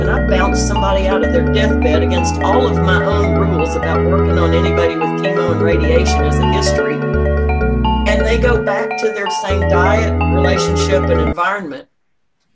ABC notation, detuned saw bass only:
X:1
M:4/4
L:1/8
Q:1/4=127
K:Emix
V:1 name="Detuned saw bass" clef=bass
B,,,4 z D,,3 | E,,4 z E,,2 D,, | E,,4 z3 G,, | D,,4 z2 D,,2 |
B,,,4 z4 | E,,4 z E,,2 D,, |]